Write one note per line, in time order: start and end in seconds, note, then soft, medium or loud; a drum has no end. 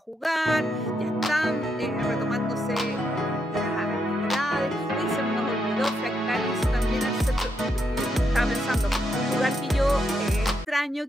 0.45 1.40 B2 medium
0.45 0.83 A3 medium
0.45 1.41 B3 medium
0.45 0.83 D#4 medium
0.45 0.83 F#4 medium
0.45 1.41 A4 medium
0.45 0.83 B4 medium
0.45 0.83 D#5 medium
0.49 1.42 D#5 loud
0.86 1.12 A3 medium
0.86 1.12 D#4 medium
0.86 1.12 F#4 medium
0.86 1.12 B4 medium
0.86 1.12 D#5 medium
1.14 1.26 A3 medium
1.14 1.26 D#4 medium
1.14 1.26 F#4 medium
1.14 1.26 B4 medium
1.14 1.26 F#5 medium
1.24 clap loud
1.42 1.60 B2 medium
1.42 1.55 A3 medium
1.42 1.60 B3 medium
1.42 1.55 D#4 medium
1.42 1.55 F#4 medium
1.42 1.60 A4 medium
1.42 1.55 B4 medium
1.42 1.55 D#5 medium
1.42 1.61 D#5 medium
1.62 1.98 B2 medium
1.62 1.99 B3 medium
1.62 1.99 A4 medium
1.62 1.99 D#5 medium
1.82 2.37 G#3 loud
1.82 2.37 C#4 medium
1.82 2.37 E4 medium
1.82 2.37 B4 medium
1.82 2.37 D#5 loud
1.99 2.94 C#3 medium
1.99 2.95 B3 medium
1.99 2.95 E4 medium
2.03 2.96 D#5 medium
2.39 2.66 G#3 medium
2.39 2.66 C#4 medium
2.39 2.66 E4 medium
2.39 2.66 B4 medium
2.39 2.66 E5 loud
2.68 3.34 G#3 medium
2.68 3.34 C#4 medium
2.68 3.34 E4 medium
2.68 3.34 B4 medium
2.68 3.34 D#5 loud
2.78 clap medium
2.96 3.14 C#3 medium
2.96 3.14 B3 medium
2.96 3.14 E4 medium
2.96 3.15 F#5 medium
3.15 3.51 E3 medium
3.15 3.52 D#4 medium
3.15 3.53 F#4 medium
3.15 3.53 G#4 medium
3.53 4.48 E3 medium
3.53 3.91 G#3 medium
3.53 3.91 E4 medium
3.53 3.91 F#4 medium
3.53 4.49 F#4 medium
3.53 3.91 B4 medium
3.53 4.48 D#5 medium
3.53 3.91 D#5 medium
3.57 4.50 G#4 loud
3.93 4.20 G#3 medium
3.93 4.20 E4 medium
3.93 4.20 F#4 medium
3.93 4.20 B4 medium
3.93 4.20 D#5 loud
4.22 4.34 G#3 medium
4.22 4.34 E4 medium
4.22 4.34 F#4 medium
4.22 4.34 B4 medium
4.22 4.34 E5 medium
4.32 clap medium
4.50 4.67 E3 medium
4.50 4.63 G#3 medium
4.50 4.68 D#4 medium
4.50 4.63 E4 medium
4.50 4.63 F#4 medium
4.50 4.68 F#4 medium
4.50 4.63 B4 medium
4.50 4.68 C#5 medium
4.50 4.63 D#5 medium
4.69 5.06 E3 medium
4.69 5.06 D#4 medium
4.69 5.07 F#4 medium
4.69 5.07 G#4 medium
4.89 5.45 A3 loud
4.89 5.45 E4 medium
4.89 5.45 F#4 medium
4.89 5.45 G#4 medium
4.89 5.45 C#5 loud
5.07 6.02 F#3 medium
5.07 6.04 A3 loud
5.07 6.02 E4 medium
5.07 6.03 G#4 medium
5.47 5.74 A3 medium
5.47 5.74 E4 medium
5.47 5.74 F#4 medium
5.47 5.74 G#4 medium
5.47 5.74 D#5 loud
5.76 6.32 A3 medium
5.76 6.32 E4 medium
5.76 6.32 F#4 medium
5.76 6.32 G#4 medium
5.76 6.32 C#5 medium
5.86 clap medium
6.33 6.60 F#3 medium
6.33 6.41 A3 medium
6.33 6.60 E4 medium
6.33 6.41 E4 medium
6.33 6.41 F#4 medium
6.33 6.41 G#4 medium
6.33 6.60 G#4 medium
6.33 6.61 A4 loud
6.33 6.41 D#5 medium
6.43 6.60 A3 medium
6.43 6.60 E4 medium
6.43 6.60 F#4 medium
6.43 6.60 G#4 medium
6.43 6.60 C#5 loud
6.61 7.55 B2 medium
6.61 6.99 A3 medium
6.61 7.56 B3 medium
6.61 6.99 D#4 medium
6.61 6.99 F#4 medium
6.61 7.57 A4 medium
6.61 6.99 B4 medium
6.61 6.99 D#5 medium
6.61 kick loud
6.61 closed hi-hat medium
6.65 7.57 D#5 loud
6.82 closed hi-hat medium
7.01 7.28 A3 medium
7.01 7.28 D#4 medium
7.01 7.28 F#4 medium
7.01 7.28 B4 medium
7.01 7.28 D#5 loud
7.01 closed hi-hat medium
7.20 kick loud
7.20 closed hi-hat soft
7.23 closed hi-hat medium
7.27 7.41 A3 medium
7.27 7.41 D#4 medium
7.27 7.41 F#4 medium
7.27 7.41 B4 medium
7.27 7.41 F#5 medium
7.27 closed hi-hat medium
7.39 clap loud
7.39 closed hi-hat medium
7.58 7.75 B2 medium
7.58 7.70 A3 medium
7.58 7.75 B3 medium
7.58 7.70 D#4 medium
7.58 7.70 F#4 medium
7.58 7.76 A4 medium
7.58 7.70 B4 medium
7.58 7.70 D#5 medium
7.58 7.76 D#5 medium
7.58 closed hi-hat medium
7.68 kick medium
7.77 8.14 B2 medium
7.77 8.14 B3 medium
7.77 8.14 A4 medium
7.77 8.15 D#5 medium
7.77 closed hi-hat medium
7.97 8.53 G#3 loud
7.97 8.53 C#4 medium
7.97 8.53 E4 medium
7.97 8.53 B4 medium
7.97 8.53 D#5 loud
7.97 closed hi-hat soft
8.00 closed hi-hat medium
8.04 closed hi-hat medium
8.14 9.09 C#3 medium
8.14 9.10 B3 medium
8.14 9.11 E4 medium
8.14 9.11 D#5 loud
8.14 kick loud
8.14 closed hi-hat medium
8.36 closed hi-hat medium
8.55 8.81 G#3 medium
8.55 8.81 C#4 medium
8.55 8.81 E4 medium
8.55 8.81 B4 medium
8.55 8.81 E5 loud
8.55 closed hi-hat medium
8.74 kick medium
8.74 closed hi-hat soft
8.77 closed hi-hat medium
8.81 9.50 G#3 medium
8.81 9.50 C#4 medium
8.81 9.50 E4 medium
8.81 9.50 B4 medium
8.81 9.50 D#5 loud
8.81 closed hi-hat medium
8.93 clap loud
8.93 closed hi-hat medium
9.12 9.29 C#3 medium
9.12 9.29 B3 medium
9.12 9.30 E4 medium
9.12 9.30 F#5 medium
9.12 closed hi-hat medium
9.31 9.67 E3 medium
9.31 9.68 D#4 medium
9.31 9.68 F#4 medium
9.31 9.68 G#4 medium
9.31 closed hi-hat medium
9.51 closed hi-hat soft
9.54 closed hi-hat medium
9.57 closed hi-hat medium
9.68 10.63 E3 medium
9.68 10.06 G#3 medium
9.68 10.06 E4 medium
9.68 10.06 F#4 medium
9.68 10.64 F#4 medium
9.68 10.65 G#4 loud
9.68 10.06 B4 medium
9.68 10.64 D#5 medium
9.68 10.06 D#5 medium
9.68 kick loud
9.68 closed hi-hat medium
9.90 closed hi-hat medium
10.09 10.35 G#3 medium
10.09 10.35 E4 medium
10.09 10.35 F#4 medium
10.09 10.35 B4 medium
10.09 10.35 D#5 loud
10.09 closed hi-hat medium
10.28 kick medium
10.28 closed hi-hat soft
10.31 closed hi-hat medium
10.34 10.49 G#3 medium
10.34 10.49 E4 medium
10.34 10.49 F#4 medium
10.34 10.49 B4 medium
10.34 10.49 E5 medium
10.34 closed hi-hat medium
10.47 clap loud
10.47 closed hi-hat medium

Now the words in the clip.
jugar, ya están eh, retomándose las actividades. Hoy se nos olvidó, Fractal hizo también al centro, estaba pensando, un lugar que yo eh, extraño